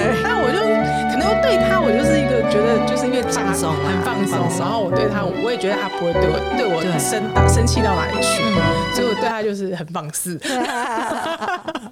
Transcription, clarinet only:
0.03 0.63 A4 medium
0.62 0.82 E5 medium
0.81 1.21 F#5 medium
1.22 1.83 E5 medium
1.81 2.02 C#5 medium
2.02 2.41 C#5 medium
2.43 3.02 D5 medium
3.03 3.25 B4 medium
3.23 3.46 A4 medium
3.44 3.64 G4 soft
3.65 4.09 G4 medium
4.08 4.50 F#4 soft
5.33 5.54 E4 soft
5.53 5.71 F#4 soft
5.72 5.81 B4 medium
5.92 6.02 G4 soft
6.13 6.33 F#4 soft
6.34 6.53 G4 medium
6.55 6.64 F#4 soft
6.75 6.95 E4 medium
6.96 7.36 F#4 soft
7.77 8.00 A4 medium
7.98 8.17 B4 medium
8.19 8.39 E5 medium
8.37 8.57 C#5 medium
8.58 9.19 B4 medium
9.18 9.31 A4 medium

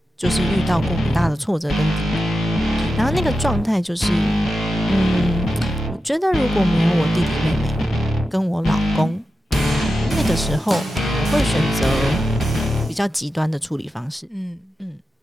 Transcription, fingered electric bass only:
0.26 0.52 D1 medium
0.54 0.81 D1 medium
0.84 0.96 D1 medium
0.97 1.24 D1 medium
1.70 2.11 G#1 medium
2.13 2.54 A1 medium
2.56 2.84 D1 medium
2.86 3.13 D1 medium
3.15 3.29 D1 medium
3.30 3.57 D1 medium
4.02 4.43 G#1 medium
4.46 4.86 A1 medium
4.89 5.16 D1 medium
5.18 5.45 D1 medium
5.47 5.60 D1 medium
5.60 5.88 D1 medium
6.34 6.74 G#1 loud
6.77 7.18 A1 medium
7.21 7.48 D1 medium
7.50 7.77 D1 medium
7.79 7.93 D1 medium
7.94 8.20 D1 medium
8.66 8.93 G#1 medium
9.53 9.79 D1 loud
9.82 10.08 D1 medium
10.11 10.24 D1 medium
10.25 10.52 D1 medium
10.97 11.37 G#1 loud
11.40 11.80 A1 medium
11.83 12.10 D1 medium
12.12 12.38 D1 medium
12.40 12.53 D1 medium
12.54 12.81 D1 medium

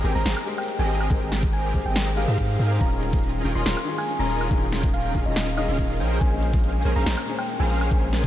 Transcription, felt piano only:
0.00 0.03 G#3 medium
0.00 0.43 G#3 medium
0.00 0.44 G4 medium
0.00 0.05 A#4 medium
0.00 0.05 C5 loud
0.00 1.10 G5 medium
0.05 0.45 A#4 medium
0.05 0.45 C5 medium
0.45 1.07 G#3 medium
0.45 1.08 G4 medium
0.45 1.08 A#4 medium
0.49 1.09 C5 loud
1.09 1.71 G#3 medium
1.09 1.72 A#4 medium
1.09 1.72 G5 medium
1.13 1.73 C5 loud
1.73 2.13 G#3 medium
1.73 2.14 G4 medium
1.73 2.15 A#4 medium
1.73 2.15 C5 medium
2.15 2.77 G#3 medium
2.15 2.78 G4 medium
2.15 2.79 A#4 medium
2.19 2.79 C5 loud
2.78 3.41 D#3 medium
2.78 3.42 C#4 medium
2.78 3.42 F4 medium
2.82 3.43 G#4 loud
3.43 3.83 D#3 medium
3.43 3.85 C#4 medium
3.43 3.85 F4 medium
3.43 3.85 G#4 medium
3.85 4.47 D#3 loud
3.85 4.48 C#4 medium
3.85 4.49 F4 medium
3.89 4.49 G#4 loud
4.49 5.11 D#3 medium
4.49 5.12 C#4 medium
4.49 5.13 F4 medium
4.53 5.13 G#4 loud
5.14 5.54 D#3 medium
5.14 5.55 C#4 medium
5.14 5.55 F4 medium
5.14 5.55 G#4 medium
5.57 5.98 D#3 medium
5.57 5.99 C#4 medium
5.57 5.99 F4 medium
5.57 5.99 G#4 loud
6.19 6.82 A#2 medium
6.19 6.82 G#3 medium
6.19 6.83 C#4 medium
6.19 6.84 C5 loud
6.84 7.24 A#2 medium
6.84 7.25 G#3 medium
6.84 7.25 C#4 medium
6.84 7.26 C5 medium
7.25 7.88 A#2 loud
7.25 7.89 G#3 medium
7.25 7.89 C#4 medium
7.25 7.90 C5 loud
7.90 8.27 A#2 medium
7.90 8.27 G#3 medium
7.90 8.27 C#4 medium
7.90 8.27 C5 loud

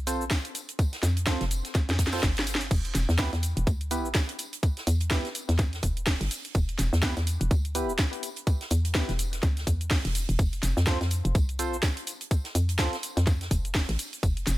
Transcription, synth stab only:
0.07 0.25 C4 medium
0.07 0.25 F4 medium
0.07 0.25 A4 medium
0.07 0.25 C5 medium
1.27 1.45 C4 medium
1.27 1.45 F4 medium
1.27 1.45 A4 medium
1.27 1.45 C5 medium
2.13 2.22 C4 loud
2.13 2.22 F4 medium
2.13 2.22 A4 medium
2.13 2.22 C5 loud
3.19 3.31 B3 medium
3.19 3.31 E4 medium
3.19 3.31 G4 medium
3.19 3.31 B4 medium
3.91 4.09 B3 medium
3.91 4.09 E4 medium
3.91 4.09 G4 medium
3.91 4.09 B4 medium
5.11 5.29 B3 medium
5.11 5.29 E4 medium
5.11 5.29 G4 medium
5.11 5.29 B4 medium
7.03 7.15 B3 medium
7.03 7.15 E4 medium
7.03 7.15 G4 medium
7.03 7.15 B4 medium
7.75 7.93 B3 medium
7.75 7.93 E4 medium
7.75 7.93 G4 medium
7.75 7.93 B4 medium
8.95 9.13 B3 medium
8.95 9.13 E4 medium
8.95 9.13 G4 medium
8.95 9.13 B4 medium
10.87 10.99 C4 medium
10.87 10.99 F4 medium
10.87 10.99 A4 medium
10.87 10.99 C5 medium
11.59 11.77 C4 medium
11.59 11.77 F4 medium
11.59 11.77 A4 medium
11.59 11.77 C5 medium
12.79 12.97 C4 medium
12.79 12.97 F4 medium
12.79 12.97 A4 medium
12.79 12.97 C5 medium

